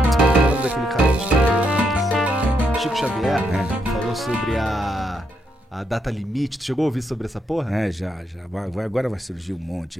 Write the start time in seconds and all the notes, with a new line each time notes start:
Already playing: C2
0.04 A#3 D#4 D#5 D#6, cowbell, high conga, low agogo, short guiro
0.18 C2 G4 A#4 C5, cowbell, low conga, high timbale, long guiro, claves
0.35 C2 G4 A#4 C5, cowbell, low conga, high timbale, long guiro, claves
0.53 C4
0.68 A#3
0.99 C2 A3 G4 A#4 C5, cowbell, low conga, high timbale, long guiro, claves
1.18 G3
1.31 C2 A#3 G4 A#4 C5, cowbell, low conga, high timbale, long guiro, claves
1.47 G2 F3 F4 F5, cowbell, high conga, long guiro
1.63 D4, high conga, low agogo
1.78 D4 D5 D6, cowbell, high conga, low agogo, short guiro, claves
1.95 G2 F4 F5 F6, high conga, short guiro
2.11 D4, cowbell, high conga, low agogo, long guiro
2.26 C4 D4 D5 D6, high conga, low agogo, claves
2.43 C2 C4, cowbell, high conga, low timbale, short guiro
2.59 A#3 D#4 D#5 D#6, cowbell, high conga, low agogo, short guiro
2.74 cowbell, high conga, low agogo, long guiro, claves
2.91 A3 A#3 A#4 A#5, high conga
3.06 G3, cowbell, high conga, low agogo, short guiro
3.22 G2 G3 A3 G4 G5, high conga, short guiro
3.38 cowbell, high conga, low conga, low agogo, long guiro, claves
3.54 A#3 A#4 A#5, high conga, low conga, low agogo
3.70 G2 C4, cowbell, high conga, low timbale, short guiro
3.85 F3 A#3 F4 F5, cowbell, high conga, low agogo, short guiro, claves
4.02 F3 F4 F5, cowbell, high conga, long guiro
4.18 D4, high conga, low agogo
4.34 D4 D5 D6, cowbell, high conga, low agogo, short guiro, claves
4.49 D2 F4 F5 F6, short guiro
4.66 D4, cowbell, high conga, low agogo, long guiro
4.81 C4 D4 D5 D6, high conga, low agogo, claves
4.97 C2, cowbell, high conga, low timbale, short guiro
5.14 A#3 D#4 D#5 D#6, cowbell, high conga, low agogo, short guiro
5.29 C4, cowbell, high conga, low agogo, long guiro, claves
5.45 A#3 C4 A#4 A#5, high conga
5.62 cowbell, high conga, low agogo, short guiro
5.77 G2 G3 G4 G5, high bongo, short guiro
5.93 cowbell, high conga, low conga, low agogo, long guiro, claves
5.98 high bongo
6.10 A#3 A#4 A#5, high conga, high timbale, low agogo
6.25 C2, cowbell, high conga, low timbale, short guiro
6.30 low bongo
6.41 D#3 A#3 D#4 D#5, cowbell, low bongo, high conga, low timbale, low agogo, short guiro, claves
6.53 low bongo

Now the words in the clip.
Como é o nome daquele cara que escrevia as paradas assim? Chico Xavier É. falou sobre a, a data limite. Tu chegou a ouvir sobre essa porra? É, já, já. Vai, agora vai surgir um monte.